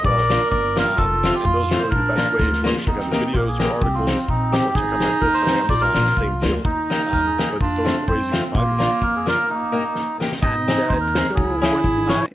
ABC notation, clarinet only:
X:1
M:2/4
L:1/8
Q:"Swing" 1/4=128
K:Bb
V:1 name="Clarinet"
B4 | F4 | D2 F2 | [K:Eb] C2 B,2 |
C2 C2 | E4 | F3 z | E4 |
D2 C2 | B,4 | B,3 z | [K:Ab] E4 |
_F4 |]